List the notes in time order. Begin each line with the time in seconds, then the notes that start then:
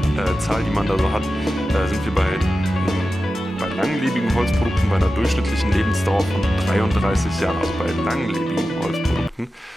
Already playing: F#3
0.03 D2 D3 A4, kick, closed hi-hat
0.16 G#4
0.26 A1 F#3 C#5, kick, snare, closed hi-hat
0.50 C#4 B4, snare, closed hi-hat
0.62 A4
0.74 E4 G#4, closed hi-hat
0.87 B4
0.98 D2 G#4 C#5, kick, closed hi-hat
1.22 C#4 C#5, closed hi-hat
1.34 E4 A4
1.45 C#4 G#4, snare, closed hi-hat
1.57 B4
1.69 D2 F#3 C#5, kick, snare, closed hi-hat
1.93 D3 B4, closed hi-hat
2.05 A4
2.17 D2 E3 C#5, kick, closed hi-hat
2.28 F#4
2.40 F#2 G#4, kick, closed hi-hat
2.64 F#3 B4, closed hi-hat
2.76 C#5
2.88 A3 A4, snare, closed hi-hat
3.00 C#5
3.12 E4, closed hi-hat
3.24 B4
3.34 F#4 A4, closed hi-hat
3.45 G#4
3.56 C#4 A4, closed hi-hat
3.70 E4 C#5
3.83 A3, snare, closed hi-hat
3.94 A4
4.05 F#3 B4, snare, closed hi-hat
4.17 C#5
4.29 C#2 F#2 A4, kick, closed hi-hat
4.41 D5
4.52 F#2 F#3, kick, snare, closed hi-hat
4.65 C#5
4.76 F#2 A4, kick, closed hi-hat
4.89 G#4
5.00 C#2 F#3 C#5, kick, snare, closed hi-hat
5.23 A3 B4, snare, closed hi-hat
5.36 A4
5.45 C#4 G#4, closed hi-hat
5.59 E4 B4
5.72 F#2 G#4 C#5, kick, closed hi-hat
5.95 C#4 C#5, closed hi-hat
6.07 E4 A4
6.19 A3 G#4, snare, closed hi-hat
6.31 B4
6.43 F#2 F#3 C#5, kick, closed hi-hat
6.67 G#2 B4, closed hi-hat
6.79 A4
6.90 B1 F#2 C#5, kick, closed hi-hat
7.02 F#4
7.15 E2 G#4, kick, closed hi-hat
7.38 E3 B4, closed hi-hat
7.50 C#5
7.63 D4 B4, snare, closed hi-hat
7.74 D5
7.87 E4, snare, closed hi-hat
7.98 C#5
8.10 G#4 B4, closed hi-hat
8.23 A4
8.34 E4 B4, closed hi-hat
8.46 D5
8.57 D4, snare, closed hi-hat
8.70 B4
8.81 E3 C#5, closed hi-hat
8.94 D5
9.04 B1 E2 B4, kick, closed hi-hat
9.17 D5